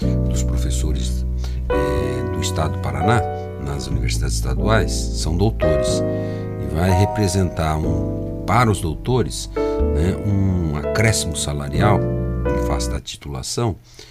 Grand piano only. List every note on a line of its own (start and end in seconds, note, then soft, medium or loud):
0.01 3.92 F#3 soft
0.01 3.92 A3 soft
0.01 1.96 B3 soft
0.01 1.71 D4 medium
1.70 1.97 D4 medium
1.70 3.60 F#4 medium
1.70 2.61 B4 medium
1.98 3.93 B3 soft
1.98 3.93 D4 soft
1.98 3.94 E4 soft
3.01 3.93 A4 medium
3.01 3.93 D5 medium
3.01 3.91 F#5 medium
4.57 5.87 G3 soft
4.57 5.88 A3 soft
4.57 5.88 C4 soft
4.61 5.89 E4 soft
5.62 7.51 F#4 medium
5.62 7.51 C5 medium
5.62 6.53 D#5 loud
5.89 7.84 F#3 soft
5.89 7.84 A#3 soft
5.89 7.84 C4 soft
5.89 7.85 D#4 medium
6.89 7.82 D#5 medium
6.89 7.82 F#5 medium
6.89 7.81 A#5 medium
7.83 11.75 E3 soft
7.83 9.77 A3 soft
7.83 9.80 B3 soft
7.83 9.55 D4 soft
9.56 11.44 D4 medium
9.56 11.44 E4 medium
9.56 10.82 A4 medium
9.78 11.73 A3 soft
9.78 11.75 B3 soft
10.83 11.74 A4 medium
10.83 11.74 B4 medium
10.83 11.81 E5 medium
11.74 12.97 F3 soft
11.74 12.97 A3 soft
11.74 12.97 B3 soft
11.78 12.44 D4 soft
11.78 12.44 F4 medium
11.78 12.97 A4 medium
11.78 12.46 D5 medium
12.45 12.97 D4 medium
12.45 12.97 F4 soft
12.45 12.97 B4 medium